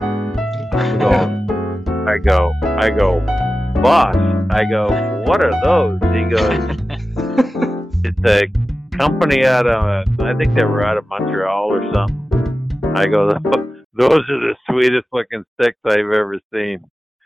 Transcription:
Already playing: G#2 B3 D4 F#4 G#4
0.02 F#5
0.34 A2 E5
0.72 B2 B3 C#4 E4 F#4
1.01 F#5
1.11 G#2 F#5
1.48 F#2 A3 C4 F#4 G#4
1.86 E2 A3 C4 F#4 A4
2.24 D2 F#5
2.62 C#2 B3 C#4 E4 G#4 E5
3.00 G#1
3.28 F#5
3.38 B1 F#5
3.75 E2 G#3 C#4 D4 F#4
3.89 D2
4.01 B1
4.13 F#2 G#3 C#4 D4 E4
4.52 G#2 F#5
4.89 A2 B3 C#4 E4 F#4 E5
5.26 E2 B3 C#4 E4 G#4
5.52 F#5
5.64 F#2 F#5
6.01 F2 A3 B3 E4 F4
6.39 C#2 A3 B3 E4 F4
6.78 A1
7.16 F3 A3 C4 D4 E4
7.54 F3 A3 C4 D4 G4
7.93 F2
8.17 F#2
8.31 G2
8.55 A#2
8.69 D3
8.92 F3
9.06 E3 F3 G#3 C4 D4 G4
9.30 D3
9.44 C3
9.68 A2
9.81 G2
10.06 A#2
10.19 C3 G3 A3 C4 E4 G4
10.45 A#2
10.55 A2 D#3 A3 C4 D4 F#4
10.82 F#2
11.19 D#3 A3 C4 D4 F#4
11.69 G3 A3 A#3 D4 F4
11.95 A2
12.08 D3
12.31 B2 G3 A3 A#3 D4 E4
12.46 C3
12.70 D3
12.83 D#3 G3 A#3 C#4 D#4 F4
13.45 G3 A#3 C#4 D#4 G4

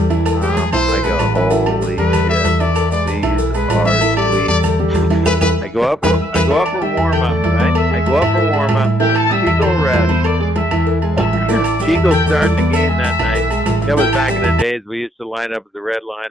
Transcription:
Already playing: E2
0.10 E3 E4 E5, cowbell, high conga, low agogo, maracas
0.26 cowbell, high conga, low agogo, claves, maracas
0.41 G#3 G#4 B4, maracas
0.57 cowbell, high conga, low timbale, low agogo, maracas
0.72 B1 E3 E4 C5 E5, cowbell, high conga, low agogo, claves, maracas
0.88 cowbell, high conga, maracas
1.03 B1 G#3 G#4 B4, high conga, low agogo, maracas
1.19 A1, cowbell, high conga, low timbale, low agogo, claves, maracas
1.35 E3 E4 B4 E5, cowbell, high conga, maracas
1.51 E3 E4 E5, cowbell, high conga, low agogo, maracas
1.66 G3 G4 A4, high conga, low agogo, claves
1.82 cowbell, high conga, low timbale, maracas
1.97 E2 G3 G4 A4 B4, cowbell, high conga, low agogo, maracas
2.13 cowbell, high conga, low conga, low agogo, claves, maracas
2.29 G3 G4 A4 E5, high conga
2.44 E2, cowbell, high conga, low timbale, low agogo, maracas
2.60 E3 E4 D5 E5, cowbell, high conga, low agogo, maracas
2.76 cowbell, high conga, low agogo, claves, maracas
2.92 G#3 G#4 B4 D5, high conga, maracas
3.07 cowbell, high conga, low timbale, low agogo, maracas
3.23 B1 E3 E4 E5, cowbell, high conga, low agogo, claves, maracas
3.38 cowbell, high conga, maracas
3.54 G#3 G#4 B4, high conga, low agogo, maracas
3.69 A1, cowbell, high conga, low timbale, low agogo, claves, maracas
3.85 E3 E4 E5, cowbell, high conga, maracas
4.01 E3 E4 E5, cowbell, high conga, low agogo, maracas
4.17 G3 G4 A4 D5, high conga, low agogo, claves
4.32 cowbell, high conga, low timbale, maracas
4.47 E2 G3 G4 A4 D5, cowbell, high conga, low agogo, maracas
4.63 cowbell, high conga, low conga, low agogo, claves, maracas
4.79 G3 G4 A4, high conga, low conga
4.94 E2, cowbell, high conga, low timbale, low agogo, maracas
5.10 E3 E4 E5, cowbell, high conga, low agogo, maracas
5.25 E2 E4 G#4 B4, cowbell, high conga, high timbale, claves, maracas
5.41 E2 E4 G#4 B4, cowbell, high conga, high timbale, claves, maracas
6.03 E2 E4 G#4 B4, cowbell, high conga, high timbale, claves, maracas
6.19 E5 E6
6.34 E2 E4 G#4 B4, cowbell, high conga, high timbale, claves, maracas
6.50 E3 E4 D5 E5 D6, cowbell, high conga, low agogo
6.66 high conga, low agogo, claves
6.81 G3 G4 E5 G5 E6, cowbell, high conga, low timbale
6.97 E2 E4 E5 E6, cowbell, high conga, low agogo
7.12 G4 G5, cowbell, high conga, low conga, low agogo, claves
7.28 A3 A4 D5 A5 D6, high conga, low conga
7.44 E2 E4 E5 E6, cowbell, high conga, low timbale, low agogo
7.59 B3 B4 B5, cowbell, high conga, low agogo
7.75 E5 E6, cowbell, high conga, low agogo, claves
7.91 G#3 G#4 E5 G#5 E6, high conga
8.06 cowbell, high conga, low timbale, low agogo
8.21 G#2 E3 E4 E5, cowbell, low agogo, claves
8.38 cowbell
8.53 G#3 G#4 G#5, low agogo
8.68 A2, cowbell, high conga, low timbale, low agogo, claves
8.84 E4 E5 E6, cowbell, high conga
9.00 E3 E4 G4 E5 G5, cowbell, low agogo
9.15 A4 A5, high conga, low agogo, claves
9.30 G3 G4 E5 G5 E6, cowbell, high conga, low timbale
9.46 E2 E4 E5 E6, cowbell, high conga, low agogo
9.62 C5 C6, cowbell, high conga, low conga, low agogo, claves
9.78 A3 A4 A5, high conga, low conga
9.93 E2 E4 E5 E6, cowbell, high conga, low timbale, low agogo
10.09 B3 B4 B5, cowbell, high conga, low agogo
10.24 D5 D6, cowbell, high conga, low agogo, claves
10.40 G#3 G#4 D5 G#5 D6, high conga
10.56 E5 E6, cowbell, high conga, low timbale, low agogo
10.71 E2 E3 E4 E5, cowbell, high conga, low agogo, claves
10.87 cowbell
11.02 G#3 G#4 G#5, high conga, low agogo
11.17 A1 E5 E6, cowbell, high conga, low timbale, low agogo, claves
11.33 E4 E5 E6, cowbell, high conga
11.49 E3 E4 D5 E5 D6, cowbell, high conga, low agogo, maracas
11.64 high conga, low agogo, claves, maracas
11.80 G3 G4 E5 G5 E6, cowbell, high conga, low timbale, maracas
11.95 E2 E4 E5 E6, cowbell, high conga, low agogo, maracas
12.11 G4 G5, cowbell, high conga, low conga, low agogo, claves, maracas
12.26 A3 A4 D5 A5 D6, high conga, low conga, maracas
12.41 E2 E4 E5 E6, cowbell, high conga, low timbale, low agogo, maracas
12.57 B3 B4 B5, cowbell, high conga, low agogo, maracas
12.73 E5 E6, cowbell, high conga, low agogo, claves, maracas
12.89 G#3 G#4 E5 G#5 E6, high conga
13.04 cowbell, high conga, low timbale, low agogo, maracas
13.19 B1 E3 E4 E5, cowbell, high conga, low agogo, claves, maracas
13.35 cowbell, high conga, maracas
13.50 G#3 G#4 G#5, low agogo, maracas
13.66 A1, cowbell, high conga, low timbale, low agogo, claves, maracas
13.82 E4 E5 E6, cowbell, high conga, maracas
13.97 E3 E4 G4 E5 G5, cowbell, high conga, low agogo, maracas
14.13 A4 A5, high conga, low agogo, claves, maracas
14.28 G3 G4 E5 G5 E6, cowbell, high conga, low timbale, maracas
14.43 E2 E4 E5 E6, cowbell, high conga, low agogo, maracas
14.59 low agogo

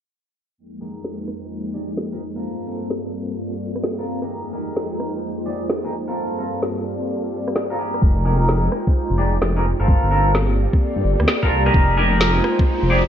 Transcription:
0.58 F2 G#3 A#3 D#4 F4 G5
0.72 C5
0.81 D#4 G4 G#4 A#4
1.04 snare
1.28 cross-stick
1.74 D#4 G4 G#4 D5
1.97 snare
2.12 D#4 G4 G#4 A#4
2.21 cross-stick
2.36 C4 F4 A4 A#4
2.44 G2 C4 F4 G4 A4
2.54 D5
2.67 C4 F4 A4 A#4
2.90 snare
3.76 cross-stick
3.84 snare
3.98 C4 F4 A4 A#4
4.22 D#4 G4 G#4 A#4, cross-stick
4.30 F2 G#3 D#4 F4 G5
4.53 D#4 G4 G#4 A#4
4.57 C5
4.77 snare
5.00 cross-stick
5.46 D#4 G4 G#4 D5
5.70 snare
5.84 D#4 G4 G#4 A#4
5.93 cross-stick
6.08 C4 F4 A4 A#4
6.16 G2 C4 F4 G4 A4
6.31 D5
6.39 C4 F4 A4 A#4
6.63 snare
7.48 cross-stick
7.56 snare
7.70 C4 F4 A4 A#4
7.79 D#4 G4 G#4 A#4
7.94 cross-stick
8.02 F1 G#3 D#4 F4 G5, kick
8.20 C5
8.25 D#4 G4 G#4 A#4
8.49 snare
8.72 cross-stick
8.87 kick
9.10 F1
9.18 D#4 G4 G#4 D5
9.42 F1, snare
9.56 D#4 G4 G#4 A#4
9.65 cross-stick
9.80 G1 C4 F4 A4 A#4
9.88 A#3 C4 F4 G4 A4, kick
10.04 G1
10.11 C4 F4 A4 A#4
10.26 D5
10.35 snare
10.73 kick
10.96 G2
11.04 G1
11.20 D2, cross-stick
11.28 snare
11.43 C4 F4 A4 A#4, kick
11.51 C2
11.66 D#4 G4 G#4 A#4, cross-stick
11.74 F1 G#3 D#4 F4 G5, kick, riser
11.93 G#4 C5
11.98 D#4 G4 A#4
12.21 snare
12.44 cross-stick
12.59 kick
12.83 F1
12.90 D#4 G4 G#4 D5

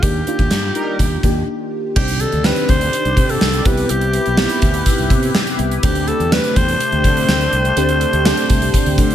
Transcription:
0.03 D#2 D#3 A#3 D4 D#4 G4, kick, closed hi-hat
0.27 A#3 D4 D#4 F4, closed hi-hat
0.39 D#2, kick
0.51 G2, snare, closed hi-hat
0.75 G3 D#4 A#4, closed hi-hat
0.99 D#2, kick, closed hi-hat
1.23 D#2 A#3 D4 D#4 G4, kick, closed hi-hat
1.96 C2 C3 D#3 C4 D4 D#4 G4 D5, kick, crash
2.08 closed hi-hat
2.20 A4, closed hi-hat
2.32 D2, closed hi-hat
2.44 C4 D4 D#4 G4 B4, snare
2.56 closed hi-hat
2.69 D2 C5, kick, closed hi-hat
2.81 closed hi-hat
2.93 closed hi-hat
3.05 C2, closed hi-hat
3.17 C3, kick, closed hi-hat
3.29 A4, closed hi-hat
3.41 C2, snare
3.53 closed hi-hat
3.65 C2 C3 B3 C4 E4 G4 B4, kick, closed hi-hat
3.77 closed hi-hat
3.89 C2 G4, closed hi-hat
4.01 closed hi-hat
4.13 closed hi-hat
4.26 B1, closed hi-hat
4.37 B3 C4 D#4 G4, snare
4.44 E4
4.49 closed hi-hat
4.62 D2, kick, closed hi-hat
4.74 closed hi-hat
4.86 kick, closed hi-hat
4.98 C2, closed hi-hat
5.10 C3, kick, closed hi-hat
5.23 closed hi-hat
5.35 snare
5.47 closed hi-hat
5.59 C2, closed hi-hat
5.71 closed hi-hat
5.83 D2 D3 A3 C4 D4 G4, kick, closed hi-hat
5.95 closed hi-hat
6.08 A4, closed hi-hat
6.20 E2, closed hi-hat
6.31 A3 C4 D4 G4 B4, snare, tambourine
6.44 closed hi-hat
6.56 E2 C5, kick, closed hi-hat
6.68 closed hi-hat
6.80 closed hi-hat
6.92 D2, closed hi-hat
7.04 D3, kick, closed hi-hat
7.17 closed hi-hat
7.28 D2, snare, tambourine
7.41 closed hi-hat
7.53 C2, closed hi-hat
7.65 closed hi-hat
7.77 D2 D3 A3 C4 D4 G4, closed hi-hat
7.89 closed hi-hat
8.01 closed hi-hat
8.13 D2, closed hi-hat
8.25 A3 C4 D4 G4, snare, tambourine
8.37 closed hi-hat
8.50 C2, kick, closed hi-hat
8.62 closed hi-hat
8.74 kick, closed hi-hat
8.86 D2, closed hi-hat
8.98 D3, kick, closed hi-hat
9.10 closed hi-hat

